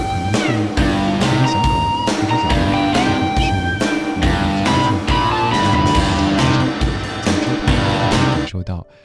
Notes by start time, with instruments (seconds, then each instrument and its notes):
Already playing: electric slide guitar G5
0.33 snare, open hi-hat
0.77 picked electric bass G1, overdriven electric guitar G2, kick, open hi-hat
1.20 picked electric bass C2, overdriven electric guitar C3, snare, open hi-hat
1.45 electric slide guitar A#5
1.64 kick, open hi-hat
2.06 snare, open hi-hat
2.31 electric slide guitar A#5
2.50 picked electric bass G1, overdriven electric guitar G2, kick, open hi-hat
2.74 electric slide guitar G5
2.94 picked electric bass C2, overdriven electric guitar C3, electric slide guitar G5, snare, open hi-hat
3.37 kick, open hi-hat
3.80 snare, open hi-hat
4.23 picked electric bass G1, overdriven electric guitar G2, kick, open hi-hat
4.65 picked electric bass C2, overdriven electric guitar C3, electric slide guitar B5, snare, open hi-hat
5.08 picked electric bass A#1, overdriven electric guitar A#2, electric slide guitar B5, kick, open hi-hat
5.32 electric slide guitar A5
5.51 picked electric bass G1, overdriven electric guitar G2, electric slide guitar B5, snare
5.63 snare
5.73 electric slide guitar B5, mid tom
5.86 snare
5.95 picked electric bass G1, overdriven electric guitar G2, kick, crash
6.16 crash
6.38 picked electric bass C2, overdriven electric guitar C3, snare, crash
6.60 crash
6.81 kick, crash
7.03 crash
7.25 snare, crash
7.46 crash
7.68 picked electric bass G1, overdriven electric guitar G2, kick, crash
7.89 crash
8.10 picked electric bass C2, overdriven electric guitar C3, snare, crash
8.32 crash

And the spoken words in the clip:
可能是一只小狗，一只小猫，又或者是你家的孩子，也有可能是你家老小孩。总之，它能够让你感受到